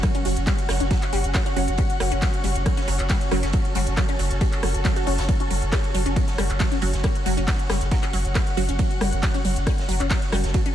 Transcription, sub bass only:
0.25 0.36 F#1 loud
0.37 0.47 F#1 medium
0.69 0.80 F#1 loud
0.80 0.91 F#1 medium
1.13 1.23 F#1 loud
1.24 1.34 F#1 medium
1.56 1.67 F#1 loud
1.68 1.78 F#1 medium
2.00 2.11 F#1 loud
2.12 2.22 F#1 medium
2.44 2.55 F#1 loud
2.55 2.66 F#1 medium
2.88 2.99 F#1 loud
2.99 3.09 F#1 medium
3.31 3.42 F#1 loud
3.43 3.53 F#1 medium
3.75 3.86 F#1 loud
3.87 3.97 F#1 medium
4.19 4.30 F#1 loud
4.31 4.41 F#1 medium
4.63 4.74 F#1 loud
4.74 4.85 F#1 medium
5.07 5.18 F#1 loud
5.18 5.28 F#1 medium
5.51 5.61 F#1 loud
5.62 5.72 F#1 medium
5.94 6.05 F#1 loud
6.06 6.16 F#1 medium
6.38 6.49 F#1 loud
6.50 6.60 F#1 medium
6.82 6.93 F#1 loud
6.93 7.04 F#1 medium
7.26 7.37 F#1 loud
7.37 7.47 F#1 medium
7.70 7.80 F#1 loud
7.81 7.91 F#1 medium
8.13 8.24 F#1 loud
8.25 8.35 F#1 medium
8.57 8.68 F#1 loud
8.69 8.79 F#1 medium
9.01 9.12 F#1 loud
9.12 9.23 F#1 medium
9.45 9.56 F#1 loud
9.56 9.67 F#1 medium
9.89 10.00 F#1 loud
10.00 10.10 F#1 medium
10.32 10.43 F#1 loud
10.44 10.54 F#1 medium

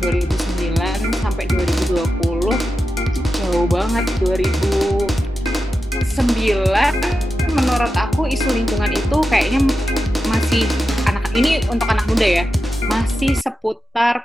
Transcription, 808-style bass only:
0.00 0.22 G1 loud
0.21 0.30 D2 medium
0.30 0.75 G1 medium
0.76 1.49 G1 loud
1.50 1.66 D2 medium
1.68 1.88 C2 medium
1.87 1.95 G1 medium
2.23 3.17 G1 loud
3.15 3.24 D2 medium
3.25 3.69 G1 medium
3.71 4.43 G1 loud
4.44 4.61 D2 loud
4.63 4.79 C2 medium
5.09 5.17 G1 loud
5.18 6.12 G1 loud
6.10 6.19 D2 medium
6.19 6.64 G1 medium
6.66 7.38 G1 loud
7.39 7.56 D2 loud
7.57 7.77 C2 medium
7.76 7.84 G1 medium
8.13 9.06 G1 loud
9.05 9.13 D2 medium
9.14 9.58 G1 medium
9.60 10.32 G1 loud
10.34 10.50 D2 loud
10.52 10.90 C2 medium
10.89 11.05 A#1 loud
11.07 12.01 G1 loud
11.99 12.08 D2 medium
12.08 12.53 G1 medium
12.54 13.27 G1 loud
13.28 13.41 D2 loud

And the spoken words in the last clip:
2009 sampai 2020 itu jauh banget. 2009 menurut aku isu lingkungan itu kayaknya masih anak ini untuk anak muda ya masih seputar